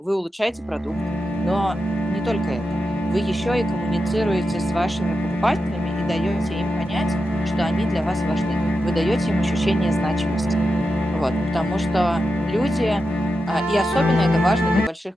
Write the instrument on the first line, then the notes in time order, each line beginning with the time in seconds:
cello
0.51 D2
0.92 F3 A3 D4
1.35 D2
1.73 F3 A3 D4
2.18 D2
2.59 F3 A3 D4
2.99 D2
3.39 F3 A3 D4
3.79 D2
4.18 F3 A3 D4
4.56 D2
4.96 F3 A3 D4
5.35 D2
5.73 F3 A3 D4
6.13 D2
6.51 F3 A3 D4
6.89 D2 F3 A3 D4
7.27 F3 A3 D4
7.67 D2
8.04 F3 A3 D4
8.45 D2
8.83 F3 A3 D4
9.25 D2
9.63 F3 A3 D4
10.06 D2
10.45 F3 A3 D4
10.85 D2
11.27 F3 A3 D4
11.68 D2
12.13 F3 A3 D4
12.57 D2
13.04 F3 A3 D4
13.50 D2 F4 A4
13.93 E3 G4
14.35 F3 A4
14.79 A3